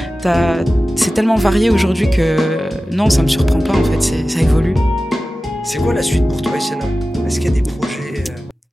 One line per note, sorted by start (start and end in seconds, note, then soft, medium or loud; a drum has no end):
0.00 0.30 A#1 medium
0.00 0.17 F#3 medium
0.00 0.17 G#3 medium
0.00 0.18 A#3 medium
0.00 0.18 C#4 medium
0.00 0.19 D#4 medium
0.00 1.36 D#4 medium
0.20 closed hi-hat soft
0.32 0.52 F1 medium
0.32 0.63 F3 medium
0.32 0.63 G#3 medium
0.32 0.64 C4 medium
0.32 0.64 D#4 medium
0.32 closed hi-hat medium
0.37 0.65 F4 medium
0.54 muted upright bass stroke soft
0.54 closed hi-hat soft
0.66 0.98 F#1 medium
0.66 1.57 F3 medium
0.66 1.58 G#3 medium
0.66 1.59 C4 medium
0.66 1.59 D#4 medium
0.66 kick medium
0.66 closed hi-hat medium
0.70 1.60 F4 medium
0.88 closed hi-hat soft
1.01 cross-stick medium
1.01 closed hi-hat medium
1.22 closed hi-hat soft
1.35 1.54 G#1 medium
1.35 1.71 F4 medium
1.35 cross-stick soft
1.35 closed hi-hat medium
1.57 closed hi-hat soft
1.68 2.01 D#2 loud
1.68 2.90 F#3 medium
1.68 2.90 G#3 medium
1.68 2.91 A#3 medium
1.68 2.91 C#4 medium
1.68 1.80 A#4 medium
1.68 closed hi-hat medium
1.73 2.92 F4 medium
2.03 2.68 C#5 medium
2.03 kick medium
2.03 closed hi-hat medium
2.25 closed hi-hat soft
2.38 cross-stick loud
2.38 closed hi-hat medium
2.71 3.03 F#2 medium
2.71 closed hi-hat medium
2.92 closed hi-hat soft
3.04 3.24 C#2 medium
3.04 3.35 D#3 medium
3.04 3.36 G#3 medium
3.04 3.36 C4 medium
3.04 3.37 C#4 medium
3.04 kick medium
3.04 closed hi-hat medium
3.09 3.37 F4 medium
3.26 muted upright bass stroke soft
3.26 closed hi-hat soft
3.38 3.71 D#2 medium
3.38 3.73 D#3 medium
3.38 3.74 G#3 medium
3.38 3.74 C4 medium
3.38 3.75 C#4 medium
3.38 kick medium
3.38 closed hi-hat medium
3.43 3.75 D#4 medium
3.60 closed hi-hat soft
3.72 4.05 G1 medium
3.72 4.34 E3 medium
3.72 4.34 A3 medium
3.72 4.35 B3 medium
3.72 4.35 D4 medium
3.72 cross-stick medium
3.72 closed hi-hat medium
3.77 4.36 G4 medium
3.95 cross-stick soft
3.95 closed hi-hat soft
4.08 4.27 B1 medium
4.08 closed hi-hat medium
4.29 closed hi-hat soft
4.40 4.73 F#1 medium
4.40 5.62 D#3 medium
4.40 5.62 G#3 medium
4.40 5.63 A#3 medium
4.40 5.63 C#4 medium
4.40 kick loud
4.40 closed hi-hat medium
4.44 5.64 F#4 medium
4.76 5.43 A#4 loud
4.76 kick medium
4.76 closed hi-hat medium
4.98 closed hi-hat soft
5.11 cross-stick loud
5.11 closed hi-hat medium
5.44 5.75 A#1 medium
5.44 6.45 G#4 loud
5.44 closed hi-hat medium
5.64 closed hi-hat soft
5.76 5.97 F1 medium
5.76 6.08 D#3 medium
5.76 6.08 F3 medium
5.76 6.09 G#3 medium
5.76 6.09 C4 medium
5.76 closed hi-hat medium
5.81 6.10 F4 medium
5.99 muted upright bass stroke soft
5.99 closed hi-hat soft
6.11 6.43 F#1 medium
6.11 7.03 D#3 medium
6.11 7.03 F3 medium
6.11 7.04 G#3 medium
6.11 7.04 C4 medium
6.11 kick medium
6.11 closed hi-hat medium
6.16 7.05 D#4 medium
6.33 closed hi-hat soft
6.45 6.81 G#4 medium
6.45 cross-stick medium
6.45 closed hi-hat medium
6.67 closed hi-hat soft
6.80 7.00 G#1 medium
6.80 8.51 F4 medium
6.80 cross-stick soft
6.80 closed hi-hat medium
7.01 closed hi-hat soft
7.14 7.46 D#2 loud
7.14 8.35 C#3 medium
7.14 8.35 F#3 medium
7.14 8.36 G#3 medium
7.14 8.37 A#3 medium
7.14 closed hi-hat medium
7.18 8.37 F4 medium
7.35 closed hi-hat soft
7.48 kick medium
7.48 closed hi-hat medium
7.69 closed hi-hat soft
7.82 cross-stick loud
7.82 closed hi-hat medium
8.02 closed hi-hat soft
8.16 8.48 F2 medium
8.16 closed hi-hat medium
8.37 closed hi-hat medium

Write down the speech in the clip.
t'as c'est tellement varié aujourd'hui que non ça me surprend pas en fait. C'est ça évolue c'est quoi la suite pour toi, Etienne? Est-ce qu'il y a des projets euh,